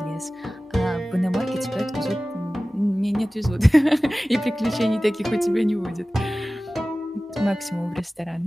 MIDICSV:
0, 0, Header, 1, 5, 480
1, 0, Start_track
1, 0, Tempo, 601202
1, 592, Time_signature, 9, 3, 24, 8
1, 6390, End_track
2, 0, Start_track
2, 0, Title_t, "Felt piano"
2, 0, Program_c, 0, 0
2, 0, Note_on_c, 0, 74, 79
2, 590, Note_on_c, 0, 70, 73
2, 605, Note_off_c, 0, 74, 0
2, 1071, Note_on_c, 0, 72, 76
2, 1086, Note_off_c, 0, 70, 0
2, 1551, Note_on_c, 0, 74, 82
2, 1566, Note_off_c, 0, 72, 0
2, 1647, Note_off_c, 0, 74, 0
2, 1659, Note_on_c, 0, 74, 69
2, 2060, Note_off_c, 0, 74, 0
2, 3474, Note_on_c, 0, 74, 68
2, 3711, Note_on_c, 0, 76, 81
2, 3721, Note_off_c, 0, 74, 0
2, 3810, Note_off_c, 0, 76, 0
2, 3822, Note_on_c, 0, 76, 76
2, 4187, Note_on_c, 0, 77, 77
2, 4203, Note_off_c, 0, 76, 0
2, 4915, Note_on_c, 0, 79, 82
2, 4933, Note_off_c, 0, 77, 0
2, 5328, Note_on_c, 0, 77, 58
2, 5351, Note_off_c, 0, 79, 0
2, 5389, Note_off_c, 0, 77, 0
2, 5394, Note_on_c, 0, 76, 73
2, 5811, Note_off_c, 0, 76, 0
2, 5823, Note_on_c, 0, 76, 47
2, 5874, Note_on_c, 0, 74, 68
2, 5877, Note_off_c, 0, 76, 0
2, 6390, Note_off_c, 0, 74, 0
2, 6390, End_track
3, 0, Start_track
3, 0, Title_t, "Oud"
3, 0, Program_c, 1, 24
3, 0, Note_on_c, 1, 62, 97
3, 552, Note_off_c, 1, 62, 0
3, 590, Note_on_c, 1, 58, 88
3, 1068, Note_on_c, 1, 60, 82
3, 1086, Note_off_c, 1, 58, 0
3, 1110, Note_off_c, 1, 60, 0
3, 1119, Note_on_c, 1, 60, 61
3, 1166, Note_off_c, 1, 60, 0
3, 1175, Note_on_c, 1, 60, 70
3, 1236, Note_off_c, 1, 60, 0
3, 1246, Note_on_c, 1, 60, 64
3, 1303, Note_off_c, 1, 60, 0
3, 1312, Note_on_c, 1, 60, 72
3, 1363, Note_off_c, 1, 60, 0
3, 1373, Note_on_c, 1, 60, 65
3, 1421, Note_off_c, 1, 60, 0
3, 1430, Note_on_c, 1, 60, 74
3, 1493, Note_off_c, 1, 60, 0
3, 1557, Note_on_c, 1, 62, 82
3, 1607, Note_off_c, 1, 62, 0
3, 1638, Note_on_c, 1, 60, 70
3, 1675, Note_off_c, 1, 60, 0
3, 1678, Note_on_c, 1, 62, 83
3, 2070, Note_off_c, 1, 62, 0
3, 3469, Note_on_c, 1, 62, 80
3, 3708, Note_off_c, 1, 62, 0
3, 3711, Note_on_c, 1, 64, 88
3, 3770, Note_off_c, 1, 64, 0
3, 3773, Note_on_c, 1, 62, 78
3, 3827, Note_off_c, 1, 62, 0
3, 3839, Note_on_c, 1, 64, 92
3, 4190, Note_off_c, 1, 64, 0
3, 4193, Note_on_c, 1, 65, 104
3, 4882, Note_off_c, 1, 65, 0
3, 4915, Note_on_c, 1, 67, 108
3, 5391, Note_off_c, 1, 67, 0
3, 5394, Note_on_c, 1, 64, 88
3, 5842, Note_off_c, 1, 64, 0
3, 5877, Note_on_c, 1, 62, 73
3, 6390, Note_off_c, 1, 62, 0
3, 6390, End_track
4, 0, Start_track
4, 0, Title_t, "Darbuka"
4, 352, Note_on_c, 9, 63, 70
4, 432, Note_off_c, 9, 63, 0
4, 597, Note_on_c, 9, 64, 92
4, 676, Note_off_c, 9, 64, 0
4, 1073, Note_on_c, 9, 63, 77
4, 1152, Note_off_c, 9, 63, 0
4, 1310, Note_on_c, 9, 62, 28
4, 1389, Note_off_c, 9, 62, 0
4, 1550, Note_on_c, 9, 63, 73
4, 1630, Note_off_c, 9, 63, 0
4, 2033, Note_on_c, 9, 63, 73
4, 2113, Note_off_c, 9, 63, 0
4, 2515, Note_on_c, 9, 63, 74
4, 2594, Note_off_c, 9, 63, 0
4, 2751, Note_on_c, 9, 64, 84
4, 2831, Note_off_c, 9, 64, 0
4, 3232, Note_on_c, 9, 63, 76
4, 3312, Note_off_c, 9, 63, 0
4, 3471, Note_on_c, 9, 62, 27
4, 3551, Note_off_c, 9, 62, 0
4, 3707, Note_on_c, 9, 63, 75
4, 3787, Note_off_c, 9, 63, 0
4, 4187, Note_on_c, 9, 63, 72
4, 4267, Note_off_c, 9, 63, 0
4, 4671, Note_on_c, 9, 63, 67
4, 4751, Note_off_c, 9, 63, 0
4, 4906, Note_on_c, 9, 64, 91
4, 4986, Note_off_c, 9, 64, 0
4, 5392, Note_on_c, 9, 63, 64
4, 5472, Note_off_c, 9, 63, 0
4, 5876, Note_on_c, 9, 63, 69
4, 5956, Note_off_c, 9, 63, 0
4, 6114, Note_on_c, 9, 62, 27
4, 6194, Note_off_c, 9, 62, 0
4, 6354, Note_on_c, 9, 63, 66
4, 6390, Note_off_c, 9, 63, 0
4, 6390, End_track
5, 0, Start_track
5, 0, Title_t, "Frame drum"
5, 357, Note_on_c, 9, 64, 69
5, 437, Note_off_c, 9, 64, 0
5, 593, Note_on_c, 9, 64, 85
5, 673, Note_off_c, 9, 64, 0
5, 1072, Note_on_c, 9, 64, 66
5, 1152, Note_off_c, 9, 64, 0
5, 1549, Note_on_c, 9, 64, 68
5, 1629, Note_off_c, 9, 64, 0
5, 2035, Note_on_c, 9, 64, 67
5, 2114, Note_off_c, 9, 64, 0
5, 2514, Note_on_c, 9, 64, 66
5, 2594, Note_off_c, 9, 64, 0
5, 2747, Note_on_c, 9, 64, 78
5, 2827, Note_off_c, 9, 64, 0
5, 3231, Note_on_c, 9, 64, 64
5, 3311, Note_off_c, 9, 64, 0
5, 3708, Note_on_c, 9, 64, 61
5, 3788, Note_off_c, 9, 64, 0
5, 4189, Note_on_c, 9, 64, 71
5, 4269, Note_off_c, 9, 64, 0
5, 4671, Note_on_c, 9, 64, 66
5, 4751, Note_off_c, 9, 64, 0
5, 4914, Note_on_c, 9, 64, 84
5, 4994, Note_off_c, 9, 64, 0
5, 5405, Note_on_c, 9, 64, 71
5, 5485, Note_off_c, 9, 64, 0
5, 5884, Note_on_c, 9, 64, 61
5, 5964, Note_off_c, 9, 64, 0
5, 6365, Note_on_c, 9, 64, 73
5, 6390, Note_off_c, 9, 64, 0
5, 6390, End_track
0, 0, End_of_file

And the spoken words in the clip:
лес. А в иномарке тебя отвезут... Не, не отвезут. И приключений таких у тебя не будет. Максимум в ресторан.